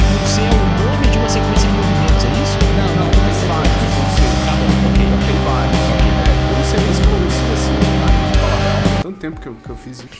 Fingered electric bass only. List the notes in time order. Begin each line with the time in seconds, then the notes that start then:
0.00 G1
0.24 G1
0.51 G1
0.77 G1
1.04 G1
1.29 G1
1.56 G1
1.81 G1
2.08 G1
2.34 G1
2.60 G1
3.13 G1
3.65 G1
3.91 G1
4.17 C2
4.42 C2
4.67 C2
4.96 C2
5.21 C2
5.47 C2
5.72 C2
5.99 C2
6.25 C2
6.51 C2
6.77 C2
7.29 C2
7.80 C2
8.08 F#1
8.33 G1
8.59 G1
8.85 G1